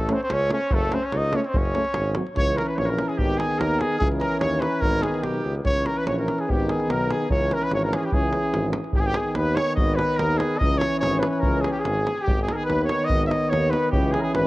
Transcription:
Already playing: A1 A3 A4
0.09 A3 C#4, davul high
0.13 C4 C5
0.23 C4 C5
0.30 C#2 C#4 C#5, davul high
0.50 A3 C#4 C#5, davul high
0.61 davul high
0.71 F#1 A3 A4, davul low
0.91 A3 C4 C#4 C5, davul high
1.03 C#4 C#5
1.12 C#2 D#4, davul high
1.17 D#5
1.33 A3 C#4 C#5, davul high
1.41 C#4 C#5, davul high
1.45 C4
1.49 C5
1.54 F#1 C#4, davul low
1.58 C#5
1.65 davul high
1.74 A3 C#4, davul high
1.85 davul high
1.94 G#1, davul high
2.04 davul high
2.15 F#3 C4, davul high
2.27 davul high
2.35 C#2 E3 C#4 C#5, davul low
2.48 davul high
2.56 A#4, davul high
2.65 B4, davul high
2.76 A#1 C#5, davul high
2.85 A#4
2.90 A#4
2.98 davul high
3.08 G#4, davul high
3.18 G#1 D#3 B3 G4, davul low
3.30 davul high
3.37 G#4, davul high
3.51 davul high
3.58 D#2 A#4, davul high
3.79 G#4, davul high
3.92 davul high
3.99 C#2 E3 C#4 G#4, davul low
4.12 davul high
4.20 A#4, davul high
4.32 davul high
4.40 D#2 C#5, davul high
4.60 B4, davul high
4.73 davul high
4.81 G#1 D#3 B3 A#4, davul low
4.93 davul high
5.02 G#4, davul high
5.14 davul high
5.23 B1 G4, davul high
5.34 davul high
5.44 C#2
5.55 davul high
5.64 C#2 E3 C#4 C#5, davul low
5.76 davul high
5.86 A#4, davul high
5.97 B4, davul high
6.06 A#1 C#5, davul high
6.19 A#4
6.28 davul high
6.38 G#4, davul high
6.47 G#1 D#3 B3 G4, davul low
6.60 davul high
6.69 G#4, davul high
6.80 davul high
6.89 B1 A#4, davul high
7.10 G#4, davul high
7.22 davul high
7.29 C#2 E3 C#4 C#5, davul low
7.42 davul high
7.51 A#4, davul high
7.62 B4, davul high
7.71 G#1 C#5, davul high
7.83 A#4
7.93 G#4, davul high
8.03 G4, davul high
8.12 C#2 E3 C#4 G#4, davul low
8.33 davul high
8.43 davul high
8.54 G#1, davul high
8.73 davul high
8.84 davul high
8.93 G#1 D#3 B3 G4, davul low
8.99 G#4
9.06 G4
9.14 G#4, davul high
9.34 D#2 B4, davul high
9.55 C#5, davul high
9.67 davul high
9.76 G#1 D#5, davul low
9.95 B4, davul high
10.16 D#2 A#4, davul high
10.37 G#4, davul high
10.51 davul high
10.57 C#2 E3 D#5, davul low
10.62 C#4
10.78 C#5, davul high
11.00 G#1 C#5, davul high
11.19 B4, davul high
11.29 B4, davul high
11.40 A#4, davul low
11.44 C#2
11.61 G#4, davul high
11.71 G4
11.76 G#4, davul high
11.81 G#1 G#4, davul high
12.07 davul high
12.18 G4, davul high
12.25 G#1 D#3 B3 G4, davul low
12.43 G#4
12.49 A#4, davul high
12.53 G#4 A#4
12.63 B4
12.69 D#2, davul high
12.85 C#5
12.89 davul high
13.00 davul high
13.05 D#5
13.10 G#1, davul low
13.26 D#5 E5
13.31 davul high
13.48 D#2 C#5
13.53 davul high
13.70 B4, davul high
13.84 davul high
13.90 C#2 E3 G4, davul low
13.95 C#4
14.11 G#4, davul high
14.19 G#4 A#4
14.24 G#4
14.33 G#1 B4, davul high

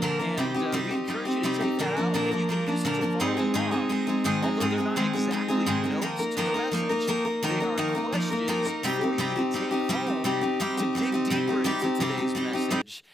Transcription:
0.02 A#2 D3 F3 A#3 D4 A#4
0.19 F3 A#3 D4 A#4
0.37 C3 G3 C4 D#4 G4
0.54 C4 D#4 G4
0.72 C3 G3 C4 D#4 G4
0.91 C4 D#4 G4
1.08 G3 C4 D#4 G4
1.25 C4 D#4 G4
1.43 C3 G3 C4 D#4 G4
1.61 C4 D#4 G4
1.79 A#2 D3 F3 A#3 D4 A#4
1.97 F3 A#3 D4 A#4
2.14 A#2 D3 F3 A#3 D4 A#4
2.31 F3 A#3 D4 A#4
2.49 F3 A#3 D4 A#4
2.66 F3 A#3 D4 A#4
2.85 A#2 D3 F3 A#3 D4 A#4
3.01 F3 A#3 D4 A#4
3.20 G#2 D#3 G#3 C4 D#4 G#4
3.37 G#3 C4 D#4 G#4
3.54 G#2 D#3 G#3 C4 D#4 G#4
3.71 G#3 C4 D#4 G#4
3.89 G#3 C4 D#4 G#4
4.07 G#3 C4 D#4 G#4
4.24 G#2 D#3 G#3 C4 D#4 G#4
4.42 G#3 C4 D#4 G#4
4.60 G#2 D#3 G#3 C4 D#4 G#4
4.78 G#3 C4 D#4 G#4
4.96 G#2 D#3 G#3 C4 D#4 G#4
5.13 G#3 C4 D#4 G#4
5.31 G#3 C4 D#4 G#4
5.48 G#3 C4 D#4 G#4
5.66 G#2 D#3 G#3 C4 D#4 G#4
5.84 G#3 C4 D#4 G#4
6.02 D#3 F3 A#3 D#4 A#4
6.19 A#3 D#4 A#4
6.37 D#3 F3 A#3 D#4 A#4
6.54 A#3 D#4 A#4
6.72 F3 A#3 D#4 A#4
6.89 A#3 D#4 A#4
7.07 D#3 F3 A#3 D#4 A#4
7.25 A#3 D#4 A#4
7.43 D#3 F3 A#3 D#4 A#4
7.60 A#3 D#4 A#4
7.78 D#3 F3 A#3 D#4 A#4
7.95 A#3 D#4 A#4
8.12 F3 A#3 D#4 A#4
8.30 A#3 D#4 A#4
8.48 D#3 F3 A#3 D#4 A#4
8.65 A#3 D#4 A#4
8.83 C3 G3 C4 D#4 G4
9.01 C4 D#4 G4
9.18 C3 G3 C4 D#4 G4
9.36 C4 D#4 G4
9.54 G3 C4 D#4 G4
9.71 C4 D#4 G4
9.89 C3 G3 C4 D#4 G4
10.07 C4 D#4 G4
10.24 C3 G3 C4 D#4 G4
10.41 C4 D#4 G4
10.60 C3 G3 C4 D#4 G4
10.77 C4 D#4 G4
10.95 G3 C4 D#4 G4
11.12 C4 D#4 G4
11.30 C3 G3 C4 D#4 G4
11.47 C4 D#4 G4
11.64 C3 G3 C4 D#4 G4
11.82 C4 D#4 G4
12.00 C3 G3 C4 D#4 G4
12.18 C4 D#4 G4
12.35 G3 C4 D#4 G4
12.53 C4 D#4 G4
12.70 C3 G3 C4 D#4 G4

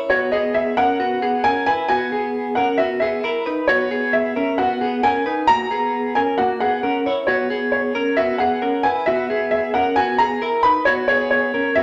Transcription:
Already playing: E4
0.10 B3 F#4 C#5
0.32 B3 G#4 D#5
0.54 E5
0.77 C#4 A#4 F#5
1.00 B3 F#4
1.22 B3 G#4
1.44 C#4 A#4 G#5
1.66 E4 B4 G#5
1.88 B3 F#4 G#5
2.12 B3 G#4
2.55 C#4 A#4 F#5
2.78 B3 F#4 E5
3.00 B3 G#4 E5
3.24 E4 A#4
3.46 D#4 B4
3.68 B3 F#4 C#5
3.91 B3 G#4
4.13 E5
4.36 C#4 A#4
4.58 B3 F#4 F#5
4.81 B3 G#4
5.03 C#4 A#4 G#5
5.26 D#4 B4
5.47 A#3 F#4 A#5
5.71 B3 G#4
6.15 C#4 A#4 G#5
6.38 A#3 F#4 F#5
6.60 B3 G#4 F#5
6.83 C#4 A#4
7.06 E4 C#5
7.27 B3 F#4 C#5
7.50 B3 G#4
7.72 C#5
7.95 C#4 A#4
8.17 B3 F#4 E5
8.38 B3 G#4 F#5
8.62 C#4 A#4
8.83 E4 B4 G#5
9.06 B3 F#4 E5
9.30 B3 G#4
9.51 E5
9.74 C#4 A#4 F#5
9.96 B3 F#4 G#5
10.18 B3 G#4 A#5
10.42 E4 A#4
10.63 D#4 B4 B5
10.85 B3 F#4 C#5
11.08 B3 G#4 C#5
11.31 C#5
11.54 C#4 A#4
11.75 B3 F#4 E5

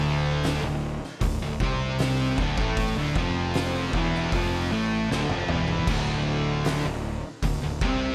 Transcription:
Already playing: D1 D2 D3
0.43 snare, open hi-hat
0.63 D1 D2
1.04 snare
1.21 D1 D2, kick, open hi-hat
1.41 D1 D2
1.60 C2 C3 C4, kick
1.99 snare, open hi-hat
2.38 D1 D2 D3, kick
2.58 A1 A2 A3, kick
2.77 kick, open hi-hat
2.96 D1 D2 D3
3.15 F1 F2 F3, kick
3.54 snare, open hi-hat
3.93 E1 E2 E3, kick
4.15 snare
4.32 F1 F2 F3, kick, open hi-hat
4.71 A1 A2 A3
5.10 D1 D2 D3, snare
5.29 F1 F2 F3, high tom
5.48 E1 E2 E3, mid tom
5.68 floor tom
5.87 D1 D2 D3, kick, crash
6.65 snare, open hi-hat
6.85 D1 D2
7.42 D1 D2, kick, open hi-hat
7.62 D1 D2
7.81 C2 C3 C4, kick

